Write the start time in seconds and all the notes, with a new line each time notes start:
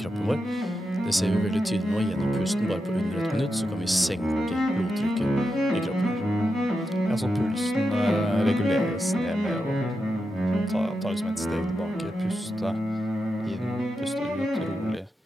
0.08 G#2
0.29 A#3
0.45 B3
0.64 F3
0.81 F#3
0.98 A#3
1.15 F#2
1.33 G#3
1.49 A3
1.65 F#3
1.83 G#3
1.99 A3
2.14 C#2
2.34 F#3
2.49 G#3
2.65 E3
2.82 F#3
2.98 G#3
3.14 E3
3.31 C#3
3.49 A2
3.66 G#2
3.84 F#2
4.01 E2
4.18 D#2
4.37 A#3
4.52 C4
4.70 F#3
4.88 G#3
5.05 A#3
5.20 C#2
5.37 B3
5.55 C#4
5.71 E3
5.89 F#3
6.05 B3
6.21 G#2
6.39 A3
6.55 B3
6.71 E3
6.88 F#3
7.06 A3
7.21 G#2
7.39 A3
7.56 B3
7.75 C#4
7.92 B3
8.10 E3
8.28 A2
8.46 B3
8.64 C#4
8.80 E3
8.99 F#3
9.15 B3
9.31 G#3
9.48 E3
9.65 C#3
9.82 B2
9.98 A2
10.16 G#2
10.32 F#2
10.53 G#3
10.69 A3
10.86 F#3
11.04 G#3
11.22 A3
11.38 E2
11.57 F#3
11.76 G#3
11.95 E3
12.12 F#3
12.30 G#3
12.49 A2
13.59 B2
13.79 B3
13.99 C#4
14.18 D4
14.38 C#4
14.57 E3
14.78 A2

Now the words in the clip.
kroppen vår. Det ser vi veldig tydelig nå. Gjennom pusten, bare på under et minutt, så kan vi senke blodtrykket i kroppen vår. Ja, Så pulsen uh, reguleres ned med å ta, ta liksom et steg tilbake, puste inn, puste ut, rolig,